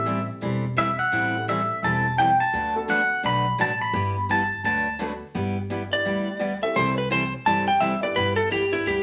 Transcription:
Already playing: A1 A3 C4 E4 G4 A4 E5
0.05 E3 G3 C4 E4 A4
0.41 E1 E3 G3 C4 E4 A4
0.76 E3 G3 C4 E4 A4 E5
0.99 F#5
1.12 A1 E3 G3 C4 E4 A4
1.34 A3 C4 E4 G4 A4
1.48 E3 G3 C4 E4 A4 E5
1.83 E1 E3 G3 C4 E4 A4 A5
2.18 E3 G3 C4 E4 A4 G5
2.40 A5
2.53 D2 D3 F#3 A3 D4 F#4 B4
2.74 A3 B3 D4 F#4 A4
2.88 D3 F#3 A3 D4 F#4 B4 F#5
3.23 B1 D3 F#3 A3 D4 F#4 B4 B5
3.58 A1 D3 F#3 A3 D4 F#4 B4 A5
3.82 B5
3.93 G1 G3 B3 E4 G4
4.29 G3 B3 E4 G4 A5
4.64 D2 D3 F#3 A3 D4 F#4 B4 A5
4.99 D3 F#3 A3 B3 D4 F#4 A4 B4
5.35 G1 G3 B3 E4 G4
5.70 G3 B3 E4 G4
5.90 B3 D4 E4 G4 B4 D5
6.05 D2 G3 B3 E4 G4
6.39 G3 B3 E4 G4
6.62 A3 C4 E4 G4 A4 E5
6.75 C2 C3 E3 G3 C4 E4 A4 C5
6.98 B4
7.10 C3 E3 G3 C4 E4 A4 C5
7.46 G1 C3 E3 G3 C4 E4 A4 A5
7.68 G5
7.80 C3 E3 G3 C4 E4 A4 E5
8.02 B3 D4 E4 G4 B4 D5
8.15 G1 G3 B3 E4 G4 B4
8.36 A4
8.50 G3 B3 E4 G4
8.72 B3 D4 E4 G4 B4
8.86 D2 G3 B3 E4 G4

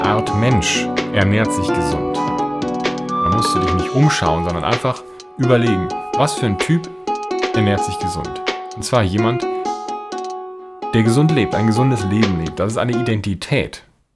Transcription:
Already playing: F#5
0.04 B1 D3 F#4 B4 D5 D6, kick, closed hi-hat
0.28 F#2 F#3 G#4 C#6, kick, open hi-hat
0.51 D3 G#4, closed hi-hat
0.75 B3 F#4, closed hi-hat
0.97 D3, snare, clap, closed hi-hat
1.21 B1 F#3, kick, closed hi-hat
1.45 D4 B5, closed hi-hat
1.57 B2
1.68 D3 F4 A5, closed hi-hat
1.92 B1 D3 F#4 G#5, kick, closed hi-hat
2.15 A1 F#3 G#4 B5, open hi-hat
2.28 B1, kick
2.38 D3 G#4, closed hi-hat
2.62 B1 B3 F#4, kick, closed hi-hat
2.68 closed hi-hat
2.74 closed hi-hat
2.80 closed hi-hat
2.85 D3, snare, clap, closed hi-hat
2.98 closed hi-hat
3.09 F#3 D6, closed hi-hat
3.32 B1 D4 G#4, kick, closed hi-hat
3.38 closed hi-hat
3.45 cross-stick, closed hi-hat
3.50 closed hi-hat
3.56 D3 F#4, closed hi-hat
3.63 closed hi-hat
3.67 snare, clap, closed hi-hat
3.79 F#4, closed hi-hat, crash
4.03 G#4, open hi-hat
4.26 G#4, closed hi-hat
4.49 F#4, closed hi-hat
4.72 snare, clap, closed hi-hat
4.96 closed hi-hat
5.20 closed hi-hat
5.43 F4, closed hi-hat
5.66 F#4, closed hi-hat
5.90 G#4, closed hi-hat
6.13 G#4, closed hi-hat
6.37 F#4, closed hi-hat
6.60 snare, clap, closed hi-hat
6.84 closed hi-hat
7.07 G#4, closed hi-hat
7.15 closed hi-hat
7.23 closed hi-hat
7.31 F#4, closed hi-hat
7.39 closed hi-hat
7.43 snare, clap, closed hi-hat
7.54 F#4, closed hi-hat
7.77 G#4, open hi-hat
8.01 G#4, closed hi-hat
8.25 F#4, closed hi-hat
8.47 snare, clap, closed hi-hat
8.71 closed hi-hat
8.95 closed hi-hat
9.18 F4, closed hi-hat
9.42 F#4, closed hi-hat
9.65 G#4, open hi-hat
9.88 G#4, closed hi-hat
10.12 F#4, closed hi-hat
10.18 closed hi-hat
10.24 closed hi-hat
10.30 closed hi-hat
10.82 G#4
11.05 F#4
11.29 F#1 F#4, kick, closed hi-hat
11.52 F#1 G#4, kick, open hi-hat
11.76 G#4, closed hi-hat
11.99 F#4, closed hi-hat
12.22 snare, clap, closed hi-hat
12.46 F#1, kick, closed hi-hat
12.70 closed hi-hat
12.93 F4, closed hi-hat

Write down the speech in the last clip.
Art Mensch ernährt sich gesund. Und da musst du dich nicht umschauen, sondern einfach überlegen, was für ein Typ ernährt sich gesund. Und zwar jemand, der gesund lebt, ein gesundes Leben lebt. Das ist eine Identität.